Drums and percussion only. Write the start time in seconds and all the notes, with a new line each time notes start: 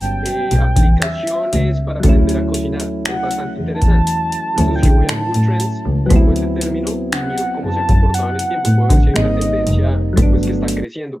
0.00 closed hi-hat
0.26 closed hi-hat
0.51 closed hi-hat
0.76 kick, closed hi-hat
1.02 finger snap, closed hi-hat
1.27 closed hi-hat
1.53 closed hi-hat
2.03 kick, closed hi-hat
2.29 closed hi-hat
2.54 closed hi-hat
2.80 closed hi-hat
3.05 finger snap, closed hi-hat
3.31 closed hi-hat
3.82 kick, closed hi-hat
4.07 closed hi-hat
4.32 closed hi-hat
4.58 closed hi-hat
4.83 kick, closed hi-hat
5.09 finger snap, closed hi-hat
5.34 closed hi-hat
5.60 closed hi-hat
6.10 kick, closed hi-hat
6.36 closed hi-hat
6.61 closed hi-hat
6.87 closed hi-hat
7.12 finger snap, closed hi-hat
7.38 closed hi-hat
7.89 kick, closed hi-hat
8.14 closed hi-hat
8.39 closed hi-hat
8.65 closed hi-hat
8.90 kick, closed hi-hat
9.16 finger snap, closed hi-hat
9.41 closed hi-hat
9.67 closed hi-hat
10.17 kick, closed hi-hat
10.43 closed hi-hat
10.68 closed hi-hat